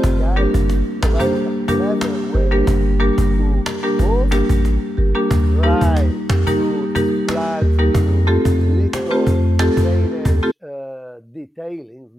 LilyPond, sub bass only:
\new Staff \with { instrumentName = "Sub bass" } { \clef bass \time 4/4 \key g \minor \tempo 4 = 91 g,,8. g,,8 r16 a,,16 r4. r16 g,,8 | g,,8. g,,8. r8 g,,8. a,,8 r16 g,,16 r16 | ees,8. ees,8 r16 f,16 r4. r16 ees,8 | f,8. f,8. r8 f,8. f,8 r16 ees,16 r16 | }